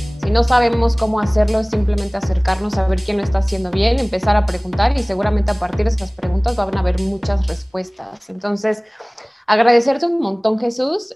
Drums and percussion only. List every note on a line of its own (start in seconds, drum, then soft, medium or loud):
0.23 kick loud
0.48 open hi-hat medium
0.73 kick loud
0.98 open hi-hat medium
1.23 kick loud
1.48 open hi-hat medium
1.73 kick loud
1.98 open hi-hat medium
2.23 kick loud
2.48 open hi-hat medium
2.73 kick loud
2.98 open hi-hat medium
3.23 kick loud
3.48 open hi-hat medium
3.73 kick loud
3.98 open hi-hat medium
4.23 kick loud
4.48 open hi-hat medium
4.73 kick loud
4.98 open hi-hat medium
5.23 kick loud
5.48 open hi-hat medium
5.73 kick loud
5.98 open hi-hat medium
6.23 kick loud
6.48 open hi-hat medium
6.73 kick loud
6.98 open hi-hat medium
7.23 kick loud
7.48 open hi-hat medium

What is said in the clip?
Si no sabemos cómo hacerlo, es simplemente acercarnos a ver quién lo está haciendo bien, empezar a preguntar y seguramente a partir de esas preguntas van a haber muchas respuestas. Entonces, agradecerte un montón, Jesús.